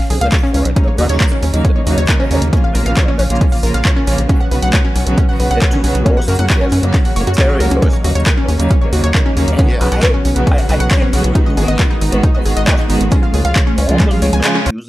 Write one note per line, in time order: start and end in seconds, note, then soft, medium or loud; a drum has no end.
0.10 0.19 B1 loud
0.10 0.17 G#4 medium
0.10 open hi-hat loud
0.21 0.30 C#2 medium
0.21 0.26 F5 loud
0.21 closed hi-hat medium
0.32 0.39 C#5 medium
0.32 kick loud
0.32 clap loud
0.32 closed hi-hat medium
0.43 0.48 C#4 loud
0.54 0.63 C#2 medium
0.54 0.59 C#4 medium
0.54 open hi-hat loud
0.65 0.74 B1 medium
0.65 closed hi-hat medium
0.76 0.92 C#3 medium
0.76 0.92 F#3 medium
0.76 0.92 A#3 medium
0.76 0.79 C#4 loud
0.76 0.92 D#4 medium
0.76 kick loud
0.76 closed hi-hat medium
0.88 0.94 C#5 medium
0.98 1.07 D#2 loud
0.98 1.06 C#3 medium
0.98 1.06 F#3 medium
0.98 1.06 A#3 medium
0.98 1.06 D#4 medium
0.98 1.05 F#4 medium
0.98 open hi-hat loud
1.09 1.18 D#2 medium
1.09 1.25 C#3 medium
1.09 1.25 F#3 medium
1.09 1.25 A#3 medium
1.09 1.25 D#4 medium
1.09 1.14 C#5 loud
1.09 closed hi-hat medium
1.20 1.27 A#4 medium
1.20 kick loud
1.20 clap loud
1.20 closed hi-hat medium
1.32 1.36 C#4 loud
1.42 1.51 D#2 medium
1.42 1.47 C#4 medium
1.42 open hi-hat loud
1.53 1.63 D#2 medium
1.53 1.69 C#3 medium
1.53 1.69 F#3 medium
1.53 1.69 A#3 loud
1.53 1.69 D#4 medium
1.53 closed hi-hat medium
1.65 1.67 C#4 loud
1.65 kick loud
1.65 closed hi-hat medium
1.76 1.83 C#3 medium
1.76 1.83 F#3 medium
1.76 1.83 A#3 medium
1.76 1.83 D#4 medium
1.76 1.82 C#5 medium
1.86 1.96 D#2 loud
1.86 2.02 C#3 medium
1.86 2.02 F#3 medium
1.86 2.02 A#3 medium
1.86 2.02 D#4 medium
1.86 1.93 F#4 medium
1.86 open hi-hat loud
1.98 2.07 D#2 medium
1.98 2.02 C#5 loud
1.98 closed hi-hat medium
2.09 2.24 C#3 medium
2.09 2.24 F#3 medium
2.09 2.24 A#3 medium
2.09 2.24 D#4 medium
2.09 2.16 A#4 medium
2.09 kick loud
2.09 clap loud
2.09 closed hi-hat medium
2.20 2.24 C#4 loud
2.31 2.40 D#2 medium
2.31 2.46 C#3 medium
2.31 2.46 F#3 medium
2.31 2.46 A#3 medium
2.31 2.35 C#4 medium
2.31 2.46 D#4 medium
2.31 open hi-hat loud
2.42 2.51 D#2 medium
2.42 closed hi-hat medium
2.53 2.68 C#3 medium
2.53 2.68 F3 medium
2.53 2.68 A#3 medium
2.53 2.56 C#4 loud
2.53 2.68 F4 medium
2.53 kick loud
2.53 closed hi-hat medium
2.64 2.71 F5 medium
2.75 2.84 A#1 medium
2.75 2.83 C#3 medium
2.75 2.83 F3 medium
2.75 2.83 A#3 medium
2.75 2.83 F4 medium
2.75 2.82 A#4 medium
2.75 open hi-hat loud
2.86 2.95 A#1 medium
2.86 3.01 C#3 medium
2.86 3.01 F3 medium
2.86 3.01 A#3 medium
2.86 3.01 F4 medium
2.86 2.90 F5 loud
2.86 closed hi-hat medium
2.97 3.04 C#5 medium
2.97 kick loud
2.97 clap loud
2.97 closed hi-hat medium
3.08 3.13 C#4 loud
3.19 3.28 A#1 loud
3.19 3.24 C#4 medium
3.19 open hi-hat loud
3.30 3.39 A#1 medium
3.30 3.45 C#3 loud
3.30 3.45 F3 medium
3.30 3.45 A#3 loud
3.30 3.45 F4 medium
3.30 closed hi-hat medium
3.41 3.44 C#4 loud
3.41 kick loud
3.41 closed hi-hat medium
3.52 3.60 C#3 medium
3.52 3.60 F3 medium
3.52 3.60 A#3 medium
3.52 3.60 F4 medium
3.52 3.59 F5 medium
3.52 open hi-hat medium
3.63 3.72 A#1 loud
3.63 3.79 C#3 medium
3.63 3.79 F3 medium
3.63 3.79 A#3 medium
3.63 3.79 F4 medium
3.63 3.70 A#4 medium
3.63 open hi-hat loud
3.74 3.83 A#1 medium
3.74 3.79 F5 loud
3.74 closed hi-hat medium
3.85 4.01 C#3 medium
3.85 4.01 F3 medium
3.85 4.01 A#3 medium
3.85 4.01 F4 medium
3.85 3.92 C#5 medium
3.85 kick loud
3.85 clap loud
3.85 closed hi-hat medium
3.96 4.01 C#4 loud
4.07 4.16 A#1 medium
4.07 4.23 C#3 medium
4.07 4.23 F3 medium
4.07 4.23 A#3 medium
4.07 4.12 C#4 medium
4.07 4.23 F4 medium
4.07 open hi-hat loud
4.18 4.27 A#1 medium
4.18 closed hi-hat medium
4.29 4.45 C#3 medium
4.29 4.45 F#3 medium
4.29 4.45 B3 medium
4.29 4.32 C#4 loud
4.29 4.45 F#4 medium
4.29 kick loud
4.29 closed hi-hat medium
4.40 4.47 F#5 medium
4.51 4.60 B1 medium
4.51 4.59 C#3 medium
4.51 4.59 F#3 medium
4.51 4.59 B3 medium
4.51 4.59 F#4 medium
4.51 4.58 B4 medium
4.51 open hi-hat loud
4.62 4.71 B1 medium
4.62 4.78 C#3 medium
4.62 4.78 F#3 medium
4.62 4.78 B3 medium
4.62 4.78 F#4 medium
4.62 4.67 F#5 loud
4.62 closed hi-hat medium
4.73 4.80 C#5 medium
4.73 kick loud
4.73 clap loud
4.73 closed hi-hat medium
4.85 4.89 C#4 loud
4.95 5.04 B1 medium
4.95 5.00 C#4 medium
4.95 open hi-hat loud
5.06 5.15 B1 medium
5.06 5.22 C#3 medium
5.06 5.22 F#3 loud
5.06 5.22 B3 medium
5.06 5.22 F#4 medium
5.06 closed hi-hat medium
5.18 5.20 C#4 loud
5.18 kick loud
5.18 closed hi-hat medium
5.28 5.36 C#3 medium
5.28 5.36 F#3 medium
5.28 5.36 B3 medium
5.28 5.36 F#4 medium
5.28 5.35 F#5 medium
5.40 5.49 B1 loud
5.40 5.55 C#3 medium
5.40 5.55 F#3 medium
5.40 5.55 B3 medium
5.40 5.55 F#4 medium
5.40 5.46 B4 medium
5.40 open hi-hat loud
5.51 5.60 B1 medium
5.51 5.55 F#5 loud
5.51 closed hi-hat medium
5.62 5.77 C#3 medium
5.62 5.77 F#3 medium
5.62 5.77 B3 medium
5.62 5.77 F#4 medium
5.62 5.68 C#5 medium
5.62 kick loud
5.62 clap loud
5.62 closed hi-hat medium
5.73 5.77 C#4 loud
5.84 5.93 B1 medium
5.84 5.99 C#3 medium
5.84 5.99 F#3 medium
5.84 5.99 B3 medium
5.84 5.88 C#4 medium
5.84 5.99 F#4 medium
5.84 open hi-hat loud
5.95 6.04 B1 medium
5.95 closed hi-hat medium
6.06 6.21 C#3 medium
6.06 6.21 F#3 medium
6.06 6.21 A#3 medium
6.06 6.09 C#4 loud
6.06 6.21 F#4 medium
6.06 kick loud
6.06 closed hi-hat medium
6.17 6.24 F#5 medium
6.28 6.37 F#2 loud
6.28 6.36 C#3 medium
6.28 6.36 F#3 medium
6.28 6.36 A#3 medium
6.28 6.36 F#4 medium
6.28 6.35 A#4 medium
6.28 open hi-hat loud
6.39 6.48 F#2 medium
6.39 6.54 C#3 medium
6.39 6.54 F#3 medium
6.39 6.54 A#3 medium
6.39 6.54 F#4 medium
6.39 6.43 F#5 loud
6.39 closed hi-hat medium
6.50 6.57 C#5 medium
6.50 kick loud
6.50 clap loud
6.50 closed hi-hat medium
6.61 6.66 C#4 loud
6.72 6.81 F#2 loud
6.72 6.77 C#4 medium
6.72 open hi-hat loud
6.83 6.92 F#2 medium
6.83 6.99 C#3 medium
6.83 6.99 F#3 medium
6.83 6.99 A#3 medium
6.83 6.98 F#4 medium
6.83 closed hi-hat medium
6.94 6.97 C#4 loud
6.94 kick loud
6.94 clap medium
6.94 closed hi-hat medium
7.05 7.13 C#3 medium
7.05 7.13 F#3 medium
7.05 7.13 A#3 medium
7.05 7.13 F#4 medium
7.05 7.12 F#5 medium
7.05 open hi-hat medium
7.16 7.25 F#1 medium
7.16 7.32 C#3 medium
7.16 7.32 F#3 medium
7.16 7.32 A#3 medium
7.16 7.32 F#4 medium
7.16 7.23 C#5 loud
7.16 open hi-hat loud
7.27 7.36 F#2 medium
7.27 7.32 F#4 loud
7.27 closed hi-hat medium
7.38 7.54 C#3 medium
7.38 7.54 F#3 medium
7.38 7.54 A#3 medium
7.38 7.54 F#4 medium
7.38 7.45 F#4 medium
7.38 kick loud
7.38 clap loud
7.38 closed hi-hat medium
7.49 7.54 C#6 medium
7.60 7.69 C#2 medium
7.60 7.76 C#3 medium
7.60 7.76 F#3 medium
7.60 7.76 A#3 medium
7.60 7.76 F#4 medium
7.60 7.67 A#4 loud
7.60 open hi-hat loud
7.71 7.80 C#2 medium
7.71 7.76 C#4 medium
7.71 closed hi-hat medium
7.82 7.98 C#3 medium
7.82 7.98 F#3 medium
7.82 7.98 A#3 medium
7.82 7.85 C#4 loud
7.82 7.98 D#4 medium
7.82 kick loud
7.82 closed hi-hat medium
7.93 8.00 C#5 medium
8.04 8.13 D#2 loud
8.04 8.12 C#3 medium
8.04 8.12 F#3 medium
8.04 8.12 A#3 medium
8.04 8.12 D#4 medium
8.04 8.11 F#4 medium
8.04 open hi-hat loud
8.15 8.24 D#2 medium
8.15 8.31 C#3 medium
8.15 8.31 F#3 medium
8.15 8.31 A#3 medium
8.15 8.31 D#4 medium
8.15 8.20 C#5 medium
8.15 closed hi-hat medium
8.26 8.33 A#4 medium
8.26 kick loud
8.26 clap loud
8.26 closed hi-hat medium
8.37 8.42 C#4 loud
8.48 8.57 D#2 medium
8.48 8.53 C#4 medium
8.48 open hi-hat loud
8.59 8.68 D#2 medium
8.59 8.75 C#3 loud
8.59 8.75 F#3 medium
8.59 8.75 A#3 medium
8.59 8.75 D#4 medium
8.59 closed hi-hat medium
8.70 8.73 C#4 loud
8.70 kick loud
8.70 closed hi-hat medium
8.81 8.89 C#3 medium
8.81 8.89 F#3 medium
8.81 8.89 A#3 medium
8.81 8.89 D#4 medium
8.81 8.88 C#5 medium
8.92 9.01 D#2 loud
8.92 9.08 C#3 medium
8.92 9.08 F#3 medium
8.92 9.08 A#3 medium
8.92 9.08 D#4 medium
8.92 8.99 F#4 medium
8.92 open hi-hat loud
9.04 9.13 D#2 medium
9.04 9.08 C#5 loud
9.04 closed hi-hat medium
9.14 9.30 C#3 medium
9.14 9.30 F#3 medium
9.14 9.30 A#3 medium
9.14 9.30 D#4 medium
9.14 9.21 A#4 medium
9.14 kick loud
9.14 clap loud
9.14 closed hi-hat medium
9.26 9.30 C#4 loud
9.37 9.46 D#2 loud
9.37 9.52 C#3 medium
9.37 9.52 F#3 medium
9.37 9.52 A#3 medium
9.37 9.41 C#4 medium
9.37 9.52 D#4 medium
9.37 open hi-hat loud
9.48 9.57 D#2 medium
9.48 closed hi-hat medium
9.59 9.74 C#3 medium
9.59 9.74 F#3 medium
9.59 9.74 B3 medium
9.59 9.61 C#4 loud
9.59 9.74 F#4 medium
9.59 kick loud
9.59 closed hi-hat medium
9.70 9.77 F#5 medium
9.81 9.90 B1 loud
9.81 9.89 C#3 medium
9.81 9.89 F#3 medium
9.81 9.89 B3 medium
9.81 9.89 F#4 medium
9.81 9.88 B4 medium
9.81 open hi-hat loud
9.92 10.01 B1 medium
9.92 10.07 C#3 medium
9.92 10.07 F#3 medium
9.92 10.07 B3 medium
9.92 10.07 F#4 medium
9.92 9.96 F#5 loud
9.92 closed hi-hat medium
10.03 10.10 C#5 medium
10.03 kick loud
10.03 clap loud
10.03 closed hi-hat medium
10.14 10.18 C#4 loud
10.25 10.34 B1 medium
10.25 10.29 C#4 medium
10.25 open hi-hat loud
10.36 10.45 B1 medium
10.36 10.51 C#3 medium
10.36 10.51 F#3 medium
10.36 10.51 B3 medium
10.36 10.51 F#4 medium
10.36 closed hi-hat medium
10.47 10.50 C#4 loud
10.47 kick loud
10.47 closed hi-hat medium
10.58 10.66 C#3 medium
10.58 10.66 F#3 medium
10.58 10.66 B3 medium
10.58 10.66 F#4 medium
10.58 10.65 F#5 medium
10.58 open hi-hat medium
10.69 10.78 B1 loud
10.69 10.84 C#3 medium
10.69 10.84 F#3 medium
10.69 10.84 B3 medium
10.69 10.84 F#4 medium
10.69 10.76 B4 medium
10.69 open hi-hat loud
10.80 10.89 B1 medium
10.80 10.85 F#5 loud
10.80 closed hi-hat medium
10.91 11.06 C#3 medium
10.91 11.06 F#3 medium
10.91 11.06 B3 medium
10.91 11.06 F#4 medium
10.91 10.98 C#5 medium
10.91 kick loud
10.91 clap loud
10.91 closed hi-hat medium
11.02 11.07 C#4 loud
11.13 11.22 B1 medium
11.13 11.28 C#3 medium
11.13 11.28 F#3 medium
11.13 11.28 B3 medium
11.13 11.18 C#4 medium
11.13 11.28 F#4 medium
11.13 open hi-hat loud
11.24 11.33 B1 medium
11.24 closed hi-hat medium
11.35 11.51 D#3 medium
11.35 11.51 G#3 medium
11.35 11.51 B3 medium
11.35 11.38 D#4 loud
11.35 11.50 F#4 medium
11.35 kick loud
11.35 closed hi-hat medium
11.46 11.53 D#5 medium
11.57 11.66 G#1 loud
11.57 11.65 D#3 medium
11.57 11.65 G#3 medium
11.57 11.65 B3 medium
11.57 11.65 F#4 medium
11.57 11.64 G#4 medium
11.57 open hi-hat loud
11.68 11.77 G#1 medium
11.68 11.84 D#3 medium
11.68 11.84 G#3 medium
11.68 11.84 B3 medium
11.68 11.84 F#4 medium
11.68 11.73 D#5 loud
11.68 closed hi-hat medium
11.79 11.86 B4 medium
11.79 kick loud
11.79 clap loud
11.79 closed hi-hat medium
11.90 11.95 D#4 loud
12.01 12.10 G#1 medium
12.01 12.06 D#4 medium
12.01 open hi-hat loud
12.12 12.21 G#1 medium
12.12 12.28 D#3 medium
12.12 12.28 G#3 medium
12.12 12.28 B3 loud
12.12 12.28 F#4 loud
12.12 closed hi-hat medium
12.23 12.26 D#4 loud
12.23 kick loud
12.23 closed hi-hat medium
12.34 12.42 D#3 medium
12.34 12.42 G#3 medium
12.34 12.42 B3 medium
12.34 12.42 F#4 medium
12.34 12.41 D#5 medium
12.45 12.54 G#1 medium
12.45 12.61 D#3 medium
12.45 12.61 G#3 medium
12.45 12.61 B3 medium
12.45 12.61 F#4 medium
12.45 12.52 G#4 medium
12.45 open hi-hat loud
12.57 12.65 G#1 medium
12.57 12.61 D#5 loud
12.57 closed hi-hat medium
12.67 12.83 D#3 medium
12.67 12.83 G#3 medium
12.67 12.83 B3 medium
12.67 12.83 F#4 medium
12.67 12.74 B4 medium
12.67 kick loud
12.67 clap loud
12.67 closed hi-hat medium
12.79 12.83 D#4 loud
12.89 12.99 G#1 medium
12.89 13.05 D#3 medium
12.89 13.05 G#3 medium
12.89 13.05 B3 medium
12.89 12.94 D#4 medium
12.89 13.05 F#4 medium
12.89 open hi-hat loud
13.01 13.10 G#1 medium
13.01 closed hi-hat medium
13.12 13.27 C#3 medium
13.12 13.27 F3 medium
13.12 13.27 G#3 medium
13.12 13.14 C#4 loud
13.12 13.27 F4 medium
13.12 kick loud
13.12 closed hi-hat medium
13.23 13.29 F5 medium
13.34 13.43 C#2 loud
13.34 13.41 C#3 medium
13.34 13.42 F3 medium
13.34 13.42 G#3 medium
13.34 13.41 F4 medium
13.34 13.41 G#4 medium
13.34 open hi-hat loud
13.45 13.54 C#2 medium
13.45 13.60 C#3 medium
13.45 13.60 F3 medium
13.45 13.60 G#3 medium
13.45 13.60 F4 medium
13.45 13.49 F5 loud
13.45 closed hi-hat medium
13.56 13.63 C#5 medium
13.56 kick loud
13.56 clap loud
13.56 closed hi-hat medium
13.67 13.71 C#4 loud
13.78 13.87 C#2 loud
13.78 13.82 C#4 medium
13.78 open hi-hat loud
13.89 13.98 C#2 medium
13.89 14.04 C#3 medium
13.89 14.04 F3 loud
13.89 14.04 G#3 medium
13.89 14.04 F4 loud
13.89 closed hi-hat medium
14.00 14.03 C#4 loud
14.00 kick loud
14.00 clap medium
14.00 closed hi-hat medium
14.11 14.19 C#3 medium
14.11 14.19 F3 medium
14.11 14.19 G#3 medium
14.11 14.19 F4 medium
14.11 14.18 F5 medium
14.11 open hi-hat medium
14.22 14.31 C#2 loud
14.22 14.37 C#3 medium
14.22 14.37 F3 medium
14.22 14.37 G#3 medium
14.22 14.37 F4 medium
14.22 14.27 C#5 medium
14.22 open hi-hat loud
14.33 14.42 C#2 medium
14.33 14.40 G#5 loud
14.33 closed hi-hat medium
14.44 14.60 C#3 medium
14.44 14.60 F3 medium
14.44 14.59 G#3 medium
14.44 14.59 F4 medium
14.44 14.49 G#5 medium
14.44 clap loud
14.44 closed hi-hat medium
14.55 14.60 C#4 loud
14.66 14.71 C#2 medium
14.66 14.71 C#3 medium
14.66 14.71 F3 medium
14.66 14.71 G#3 medium
14.66 14.71 C#4 medium
14.66 14.71 F4 medium
14.66 open hi-hat loud